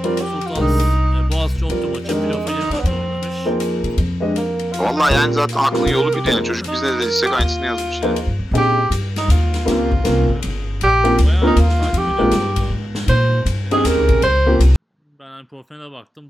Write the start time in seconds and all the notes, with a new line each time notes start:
Already playing: F2 C4
0.04 G3 C4 F4 A#4 D5, ride
0.17 hi-hat pedal, ride
0.21 G4
0.41 ride
0.46 F4
0.55 C2 D#3 G#3 D4 G4 A#4, ride
0.61 D#4
0.80 ride
1.31 hi-hat pedal, ride
1.56 kick
1.69 F2 G3 C4 F4 A#4 D5, ride
1.94 ride
2.04 D#3 G3 G#3
2.08 G#3 D4 G4 A#4, hi-hat pedal, ride
2.33 ride
2.47 D#4, hi-hat pedal, ride
2.60 snare
2.70 D4, muted upright bass stroke, snare, ride
2.80 F2 B3
2.86 C4, ride
3.23 ride
3.45 F3 A#3 D#4 G#4 C5
3.60 hi-hat pedal, ride
3.83 C3, ride
3.97 F2, ride
4.20 G#3 D4 G4 C5 D#5
4.36 A#3, hi-hat pedal, ride
4.59 ride
4.72 F4, hi-hat pedal, ride
4.97 D#4
5.10 A#2 G3 C4 F4 A#4 D5, ride
5.49 F4, hi-hat pedal, ride
5.72 G3 C4 F4 A#4 F5, snare
5.86 C3, hi-hat pedal, ride
5.90 A#4
6.12 G4, ride
6.25 F2 F3 A#3 D#4 G#4 C5, ride
6.64 D#4, hi-hat pedal, ride
6.88 ride
7.00 A#4, hi-hat pedal, ride
7.26 G4, ride
7.37 D#2 F4, ride
7.78 hi-hat pedal, ride
8.02 F3 A#3 D#4 G#4 C5, ride
8.16 ride
8.27 G2
8.39 F2
8.51 A#2 C4 C#4 D#4 G4 G#4, ride
8.57 G4
8.90 G2, hi-hat pedal, ride
9.16 D#4, snare, ride
9.28 D#2 F4, hi-hat pedal, ride
9.54 snare, ride
9.66 C#2 A#3 C4 C#4 F4 G4, snare, ride
9.92 kick
10.04 C2 A#3 C4 C#4 F4 A#4, snare, hi-hat pedal, ride
10.29 muted upright bass stroke, kick
10.42 G1, ride
10.81 A#1 G4, ride
11.04 A#3 C4 C#4 F4 G4, ride
11.18 D2, hi-hat pedal, ride
11.42 A#3 C4 C#4 F4 A#4
11.47 D#4
11.56 D#2 F4, hi-hat pedal, ride
11.69 snare
11.82 snare
11.93 F2, ride
11.97 G4
12.07 C#2
12.19 A#1 G#3 A#3 C4 D#4 F4
12.31 G2, snare, hi-hat pedal, ride
12.56 kick, ride
12.69 G#2
12.95 snare
13.08 A#2 C5, ride
13.46 G2, hi-hat pedal, ride
13.71 C4 C#4 D#4 G4 G#4, ride
13.84 D#2 A#4, snare, hi-hat pedal, ride
13.97 C#2
14.09 A#1, kick, ride
14.22 C#2 C5, ride
14.46 A#3 C4 C#4 F4 G4
14.59 C2, hi-hat pedal, ride